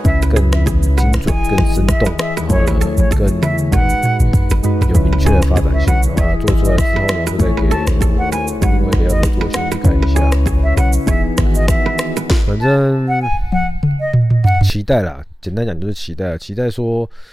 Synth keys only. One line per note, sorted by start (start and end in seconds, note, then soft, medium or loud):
0.00 1.07 C#3 medium
0.00 0.20 G#5 medium
0.05 1.08 C#4 medium
0.05 1.08 E4 medium
0.05 1.09 B4 medium
1.26 2.05 E3 medium
1.26 2.05 E4 medium
1.26 2.06 G#4 medium
1.26 2.06 D#5 medium
2.18 2.45 E3 medium
2.18 2.45 E4 medium
2.18 2.46 G#4 medium
2.18 2.46 D#5 medium
2.48 3.52 A3 medium
2.48 3.53 E4 medium
2.48 3.53 G#4 medium
2.48 2.58 B4 medium
2.58 3.57 C#5 medium
3.71 4.50 G#3 medium
3.71 4.50 D#4 medium
3.71 4.51 F#4 medium
3.71 3.80 A#4 medium
3.80 4.54 B4 medium
4.63 4.90 G#3 medium
4.63 4.90 D#4 medium
4.63 4.90 F#4 medium
4.63 4.91 B4 medium
4.93 5.20 C#3 medium
4.93 5.21 C#4 medium
4.93 5.21 E4 medium
4.93 5.21 B4 loud
5.24 6.17 C#3 medium
5.24 6.17 C#4 medium
5.24 6.15 E4 medium
5.24 6.18 C#5 medium
6.16 6.43 E3 medium
6.16 6.43 E4 medium
6.16 6.43 G#4 medium
6.16 6.44 D#5 medium
6.46 7.25 E3 medium
6.46 7.26 E4 medium
6.46 7.26 G#4 medium
6.46 7.26 E5 medium
7.38 7.65 A3 medium
7.38 7.65 E4 medium
7.38 7.66 G#4 medium
7.38 7.66 C#5 loud
7.69 8.61 A3 medium
7.69 8.62 E4 medium
7.69 8.62 G#4 medium
7.69 7.78 C5 medium
7.78 8.66 C#5 medium
8.61 8.88 G#3 medium
8.61 8.88 D#4 medium
8.61 8.88 F#4 medium
8.61 8.89 B4 medium
8.92 9.70 G#3 medium
8.92 9.71 D#4 medium
8.92 9.71 F#4 medium
8.92 9.71 B4 medium
9.83 10.10 C#3 medium
9.83 10.10 C#4 medium
9.83 10.11 E4 medium
9.83 10.11 B4 loud
10.14 11.06 C#3 medium
10.14 11.07 C#4 medium
10.14 11.07 E4 medium
10.14 11.08 C#5 medium
11.06 11.33 E3 medium
11.06 11.33 B3 medium
11.06 11.33 D#4 medium
11.06 11.34 G#4 medium
11.36 12.16 D#3 medium
11.36 12.15 E3 medium
11.36 12.16 B3 medium
11.36 11.45 E4 medium
11.45 12.20 F#4 medium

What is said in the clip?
更精准、更生动，然后呢更。有明确的发展性，那做出来之后呢，会再给我另外一个要合作的兄弟看一下哦。反正期待啦，简单讲就是期待，期待说